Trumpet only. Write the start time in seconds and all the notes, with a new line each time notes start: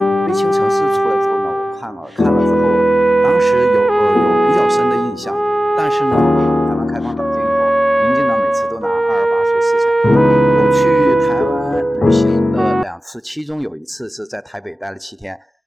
Already playing: G4
0.29 G4
2.26 B4
3.89 G#4
5.25 G#4
7.19 C#5
8.84 A#4
10.17 B4
12.58 F#4